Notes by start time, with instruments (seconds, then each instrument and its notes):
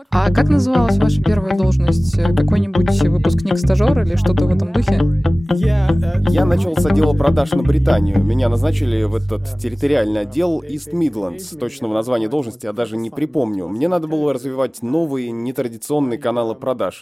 0.13 fingered electric bass G1
0.26 clean electric guitar F3
0.38 clean electric guitar D3
0.51 fingered electric bass G2
0.75 fingered electric bass G1, clean electric guitar F3
0.89 fingered electric bass G1, clean electric guitar G3
1.02 clean electric guitar D3
1.26 fingered electric bass F1, clean electric guitar E3
1.50 clean electric guitar G3, muted fingered electric bass stroke
1.63 fingered electric bass C2
1.88 fingered electric bass F1, clean electric guitar E3
2.13 fingered electric bass G1
2.25 clean electric guitar F3
2.38 clean electric guitar D3
2.51 fingered electric bass G2
2.75 fingered electric bass G1, clean electric guitar F3
2.88 fingered electric bass G1, clean electric guitar G3
3.01 clean electric guitar D3
3.25 fingered electric bass F1, clean electric guitar E3
3.51 clean electric guitar F3, muted fingered electric bass stroke
3.63 fingered electric bass C2
3.88 fingered electric bass F1, clean electric guitar E3
4.14 fingered electric bass G1
4.26 clean electric guitar F3
4.38 clean electric guitar D3
4.50 fingered electric bass G2
4.75 fingered electric bass G1, muted clean electric guitar stroke
4.87 fingered electric bass G1, clean electric guitar G3
5.00 clean electric guitar D3
5.24 fingered electric bass F1, clean electric guitar E3
5.50 clean electric guitar F3, muted fingered electric bass stroke
5.63 fingered electric bass C2
5.89 fingered electric bass F1, clean electric guitar E3
6.14 fingered electric bass G1
6.27 clean electric guitar F3
6.38 clean electric guitar D3
6.51 fingered electric bass G2
6.77 fingered electric bass G1, clean electric guitar F3
6.89 fingered electric bass G1, clean electric guitar G3
7.03 clean electric guitar D3
7.27 fingered electric bass F1, clean electric guitar E3
7.52 clean electric guitar F3, muted fingered electric bass stroke
7.65 fingered electric bass C2
7.89 fingered electric bass F1, clean electric guitar E3
8.14 fingered electric bass G1, clean electric guitar G2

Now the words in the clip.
А как называлась ваша первая должность? Какой-нибудь выпускник-стажер или что-то в этом духе? Uh, я начал с отдела продаж на Британию. Меня назначили в этот территориальный отдел East Midlands. Точного названия должности я даже не припомню. Мне надо было развивать новые, нетрадиционные каналы продаж.